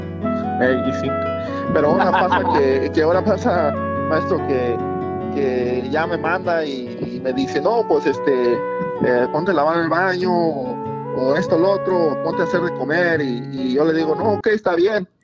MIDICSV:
0, 0, Header, 1, 4, 480
1, 0, Start_track
1, 0, Tempo, 828729
1, 1808, Time_signature, 4, 2, 24, 8
1, 2770, Tempo, 835655
1, 8299, End_track
2, 0, Start_track
2, 0, Title_t, "Flugelhorn"
2, 0, Program_c, 0, 56
2, 142, Note_on_c, 0, 76, 86
2, 256, Note_on_c, 0, 78, 82
2, 265, Note_off_c, 0, 76, 0
2, 374, Note_on_c, 0, 76, 93
2, 383, Note_off_c, 0, 78, 0
2, 611, Note_off_c, 0, 76, 0
2, 619, Note_on_c, 0, 76, 90
2, 859, Note_on_c, 0, 73, 83
2, 868, Note_off_c, 0, 76, 0
2, 1342, Note_on_c, 0, 71, 70
2, 1351, Note_off_c, 0, 73, 0
2, 1695, Note_off_c, 0, 71, 0
2, 2060, Note_on_c, 0, 76, 100
2, 2168, Note_on_c, 0, 73, 96
2, 2177, Note_off_c, 0, 76, 0
2, 2529, Note_off_c, 0, 73, 0
2, 2539, Note_on_c, 0, 66, 79
2, 3472, Note_off_c, 0, 66, 0
2, 4224, Note_on_c, 0, 66, 64
2, 4462, Note_on_c, 0, 69, 74
2, 4470, Note_off_c, 0, 66, 0
2, 4700, Note_on_c, 0, 71, 87
2, 4708, Note_off_c, 0, 69, 0
2, 5184, Note_on_c, 0, 69, 66
2, 5192, Note_off_c, 0, 71, 0
2, 5539, Note_off_c, 0, 69, 0
2, 6129, Note_on_c, 0, 69, 65
2, 6371, Note_on_c, 0, 71, 77
2, 6380, Note_off_c, 0, 69, 0
2, 6614, Note_on_c, 0, 73, 84
2, 6622, Note_off_c, 0, 71, 0
2, 7093, Note_off_c, 0, 73, 0
2, 7099, Note_on_c, 0, 71, 77
2, 7432, Note_off_c, 0, 71, 0
2, 8057, Note_on_c, 0, 68, 76
2, 8299, Note_off_c, 0, 68, 0
2, 8299, End_track
3, 0, Start_track
3, 0, Title_t, "Harp"
3, 0, Program_c, 1, 46
3, 0, Note_on_c, 1, 52, 70
3, 0, Note_on_c, 1, 57, 61
3, 0, Note_on_c, 1, 61, 61
3, 0, Note_on_c, 1, 66, 63
3, 133, Note_on_c, 1, 59, 55
3, 372, Note_off_c, 1, 61, 0
3, 374, Note_on_c, 1, 61, 54
3, 614, Note_on_c, 1, 68, 67
3, 649, Note_off_c, 1, 57, 0
3, 850, Note_off_c, 1, 61, 0
3, 852, Note_on_c, 1, 61, 54
3, 1067, Note_off_c, 1, 66, 0
3, 1089, Note_off_c, 1, 59, 0
3, 1091, Note_on_c, 1, 59, 53
3, 1332, Note_off_c, 1, 61, 0
3, 1334, Note_on_c, 1, 61, 58
3, 1571, Note_off_c, 1, 68, 0
3, 1573, Note_on_c, 1, 68, 66
3, 1806, Note_off_c, 1, 52, 0
3, 1813, Note_on_c, 1, 52, 64
3, 2056, Note_on_c, 1, 57, 53
3, 2090, Note_off_c, 1, 68, 0
3, 2291, Note_off_c, 1, 61, 0
3, 2293, Note_on_c, 1, 61, 50
3, 2537, Note_on_c, 1, 69, 66
3, 2776, Note_off_c, 1, 61, 0
3, 2779, Note_on_c, 1, 61, 51
3, 2889, Note_off_c, 1, 59, 0
3, 3015, Note_off_c, 1, 57, 0
3, 3017, Note_on_c, 1, 57, 53
3, 3250, Note_off_c, 1, 61, 0
3, 3252, Note_on_c, 1, 61, 51
3, 3491, Note_off_c, 1, 69, 0
3, 3494, Note_on_c, 1, 69, 66
3, 3760, Note_off_c, 1, 52, 0
3, 4755, Note_off_c, 1, 69, 0
3, 4917, Note_off_c, 1, 61, 0
3, 4929, Note_off_c, 1, 57, 0
3, 8299, End_track
4, 0, Start_track
4, 0, Title_t, "Nylon-string guitar"
4, 0, Program_c, 2, 24
4, 0, Note_on_c, 2, 42, 74
4, 0, Note_on_c, 2, 71, 70
4, 9, Note_on_c, 2, 64, 49
4, 124, Note_on_c, 2, 56, 56
4, 251, Note_on_c, 2, 59, 58
4, 360, Note_off_c, 2, 42, 0
4, 367, Note_on_c, 2, 42, 62
4, 484, Note_off_c, 2, 59, 0
4, 491, Note_on_c, 2, 59, 53
4, 605, Note_off_c, 2, 64, 0
4, 608, Note_on_c, 2, 64, 51
4, 720, Note_off_c, 2, 71, 0
4, 727, Note_on_c, 2, 71, 56
4, 834, Note_off_c, 2, 42, 0
4, 839, Note_off_c, 2, 71, 0
4, 841, Note_on_c, 2, 42, 59
4, 846, Note_on_c, 2, 71, 61
4, 956, Note_off_c, 2, 64, 0
4, 963, Note_on_c, 2, 64, 51
4, 1067, Note_off_c, 2, 56, 0
4, 1074, Note_on_c, 2, 56, 66
4, 1197, Note_off_c, 2, 59, 0
4, 1204, Note_on_c, 2, 59, 57
4, 1316, Note_off_c, 2, 42, 0
4, 1323, Note_on_c, 2, 42, 64
4, 1444, Note_off_c, 2, 59, 0
4, 1451, Note_on_c, 2, 59, 57
4, 1565, Note_off_c, 2, 64, 0
4, 1571, Note_on_c, 2, 64, 59
4, 1687, Note_off_c, 2, 71, 0
4, 1698, Note_on_c, 2, 71, 58
4, 1772, Note_off_c, 2, 56, 0
4, 1781, Note_off_c, 2, 64, 0
4, 1784, Note_off_c, 2, 71, 0
4, 1802, Note_off_c, 2, 42, 0
4, 1809, Note_off_c, 2, 59, 0
4, 1809, Note_on_c, 2, 42, 71
4, 1815, Note_on_c, 2, 69, 68
4, 1940, Note_on_c, 2, 64, 51
4, 2054, Note_on_c, 2, 54, 61
4, 2180, Note_on_c, 2, 61, 56
4, 2292, Note_on_c, 2, 49, 57
4, 2415, Note_off_c, 2, 61, 0
4, 2423, Note_on_c, 2, 61, 50
4, 2529, Note_off_c, 2, 64, 0
4, 2536, Note_on_c, 2, 64, 49
4, 2645, Note_off_c, 2, 64, 0
4, 2652, Note_on_c, 2, 64, 47
4, 2765, Note_off_c, 2, 42, 0
4, 2769, Note_off_c, 2, 64, 0
4, 2772, Note_on_c, 2, 42, 65
4, 2776, Note_on_c, 2, 64, 56
4, 2893, Note_off_c, 2, 64, 0
4, 2901, Note_on_c, 2, 64, 49
4, 3006, Note_off_c, 2, 54, 0
4, 3012, Note_off_c, 2, 49, 0
4, 3013, Note_on_c, 2, 54, 51
4, 3127, Note_off_c, 2, 61, 0
4, 3134, Note_on_c, 2, 61, 54
4, 3243, Note_on_c, 2, 49, 58
4, 3363, Note_off_c, 2, 61, 0
4, 3370, Note_on_c, 2, 61, 56
4, 3480, Note_off_c, 2, 64, 0
4, 3487, Note_on_c, 2, 64, 53
4, 3603, Note_off_c, 2, 69, 0
4, 3610, Note_on_c, 2, 69, 61
4, 3700, Note_off_c, 2, 64, 0
4, 3702, Note_off_c, 2, 61, 0
4, 3702, Note_off_c, 2, 69, 0
4, 3715, Note_off_c, 2, 42, 0
4, 3716, Note_off_c, 2, 54, 0
4, 3717, Note_on_c, 2, 47, 63
4, 3723, Note_on_c, 2, 54, 45
4, 3727, Note_off_c, 2, 49, 0
4, 3727, Note_on_c, 2, 62, 53
4, 3730, Note_on_c, 2, 66, 45
4, 3733, Note_on_c, 2, 71, 54
4, 3957, Note_off_c, 2, 54, 0
4, 3963, Note_off_c, 2, 62, 0
4, 3964, Note_on_c, 2, 54, 49
4, 3970, Note_on_c, 2, 62, 51
4, 4203, Note_off_c, 2, 62, 0
4, 4209, Note_on_c, 2, 62, 50
4, 4316, Note_off_c, 2, 54, 0
4, 4322, Note_off_c, 2, 62, 0
4, 4323, Note_on_c, 2, 54, 49
4, 4329, Note_on_c, 2, 62, 47
4, 4561, Note_off_c, 2, 66, 0
4, 4568, Note_on_c, 2, 66, 43
4, 4679, Note_off_c, 2, 47, 0
4, 4686, Note_on_c, 2, 47, 54
4, 4917, Note_off_c, 2, 54, 0
4, 4923, Note_off_c, 2, 62, 0
4, 4923, Note_on_c, 2, 54, 49
4, 4930, Note_on_c, 2, 62, 44
4, 5161, Note_off_c, 2, 66, 0
4, 5168, Note_on_c, 2, 66, 47
4, 5276, Note_off_c, 2, 54, 0
4, 5278, Note_off_c, 2, 62, 0
4, 5283, Note_on_c, 2, 54, 48
4, 5285, Note_on_c, 2, 62, 47
4, 5525, Note_off_c, 2, 66, 0
4, 5532, Note_on_c, 2, 66, 49
4, 5620, Note_off_c, 2, 54, 0
4, 5622, Note_off_c, 2, 62, 0
4, 5623, Note_off_c, 2, 47, 0
4, 5625, Note_off_c, 2, 66, 0
4, 5627, Note_off_c, 2, 71, 0
4, 5652, Note_on_c, 2, 49, 65
4, 5891, Note_on_c, 2, 57, 55
4, 5895, Note_on_c, 2, 61, 49
4, 6139, Note_off_c, 2, 61, 0
4, 6142, Note_on_c, 2, 61, 46
4, 6254, Note_off_c, 2, 49, 0
4, 6257, Note_on_c, 2, 49, 50
4, 6259, Note_off_c, 2, 61, 0
4, 6261, Note_on_c, 2, 61, 43
4, 6500, Note_off_c, 2, 61, 0
4, 6502, Note_on_c, 2, 61, 45
4, 6617, Note_off_c, 2, 49, 0
4, 6619, Note_on_c, 2, 49, 58
4, 6852, Note_off_c, 2, 57, 0
4, 6853, Note_off_c, 2, 61, 0
4, 6858, Note_on_c, 2, 57, 52
4, 6860, Note_on_c, 2, 61, 50
4, 7097, Note_off_c, 2, 61, 0
4, 7104, Note_on_c, 2, 61, 52
4, 7210, Note_off_c, 2, 49, 0
4, 7212, Note_off_c, 2, 61, 0
4, 7216, Note_on_c, 2, 49, 58
4, 7219, Note_on_c, 2, 61, 49
4, 7456, Note_on_c, 2, 73, 57
4, 7545, Note_off_c, 2, 73, 0
4, 7546, Note_off_c, 2, 57, 0
4, 7547, Note_off_c, 2, 61, 0
4, 7563, Note_off_c, 2, 49, 0
4, 7570, Note_on_c, 2, 49, 64
4, 7811, Note_off_c, 2, 49, 0
4, 7819, Note_on_c, 2, 54, 59
4, 7822, Note_on_c, 2, 61, 49
4, 8057, Note_on_c, 2, 66, 52
4, 8173, Note_off_c, 2, 61, 0
4, 8177, Note_on_c, 2, 44, 53
4, 8180, Note_on_c, 2, 61, 46
4, 8299, Note_off_c, 2, 44, 0
4, 8299, Note_off_c, 2, 54, 0
4, 8299, Note_off_c, 2, 61, 0
4, 8299, Note_off_c, 2, 66, 0
4, 8299, End_track
0, 0, End_of_file